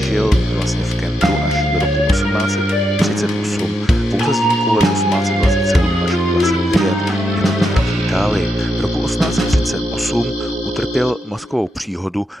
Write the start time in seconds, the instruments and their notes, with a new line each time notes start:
Already playing: fretless electric bass C2, tonewheel organ F4 G4 A#4 C#5
0.03 ride
0.32 fretless electric bass A#1, tonewheel organ D4 F4 G#4 C5, kick, ride
0.62 ride
0.91 ride
1.21 fretless electric bass D2, lead electric guitar F5, snare, ride
1.51 ride
1.80 lead electric guitar C#5, ride
2.09 fretless electric bass G2, lead electric guitar A#4, kick, ride
2.40 ride
2.69 lead electric guitar D5, ride
2.99 fretless electric bass G#2, snare, ride
3.29 ride
3.59 ride
3.89 fretless electric bass A#2, tonewheel organ D4 F4 G#4 C5, kick, ride
4.19 lead electric guitar A#5, ride
4.50 ride
4.81 fretless electric bass G2, lead electric guitar G#5, snare, ride
5.12 lead electric guitar F5, ride
5.43 lead electric guitar C#5, kick, ride
5.74 fretless electric bass F2, tonewheel organ D#4 G4 A4 C5, lead electric guitar G#4, kick, ride
6.08 lead electric guitar F4, ride
6.40 lead electric guitar E4, ride
6.73 fretless electric bass G2, lead electric guitar D#4, snare, ride
7.07 lead electric guitar A3, ride
7.44 snare
7.61 snare
7.75 fretless electric bass A#1, tonewheel organ D4 F4 G#4 C5, kick, crash
9.20 snare
9.38 snare
9.53 kick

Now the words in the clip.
žil vlastně v Kentu až do roku 1838, pouze s výjimkou let 1827 až 29, kdy pobýval v Itálii. Roku 1838 utrpěl mozkovou příhodu,